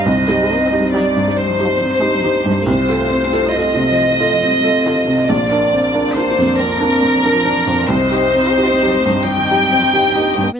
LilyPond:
<<
  \new Staff \with { instrumentName = "Violin section" } { \time 6/8 \key c \dorian \tempo 4. = 46 ees''4 d''8 c''4. | c''4 ees''2 | d''4 c''8 bes'4. | c''4. g''4. | }
  \new Staff \with { instrumentName = "String section" } { \time 6/8 \key c \dorian << { <g c''>2. | <a c''>2. | <c' d''>2. | <c' ees''>2. | } \\ { ees'2. | f'2.~ | f'2. | g'2. | } >> }
  \new Staff \with { instrumentName = "Felt piano" } { \time 6/8 \key c \dorian <c, g,>16 <ees' g'>16 c'16 <ees' g'>16 <ees' g'>16 g,8 <ees' g'>16 c'16 <ees' g'>16 <ees' g'>16 g,16 | c,16 <f' a'>16 c'16 <f' a'>16 <f' a'>16 c8 <f' a'>16 c'16 <f' a'>16 <f' a'>16 c16 | bes,,16 <d' bes'>16 c'16 <d' bes'>16 <d' bes'>16 f,8 <d' bes'>16 c'16 <d' bes'>16 <d' bes'>16 f,16 | c,16 <ees' g'>16 c'16 <ees' g'>16 <ees' g'>16 g,8 <ees' g'>16 c'16 <ees' g'>16 <ees' g'>16 g,16 | }
>>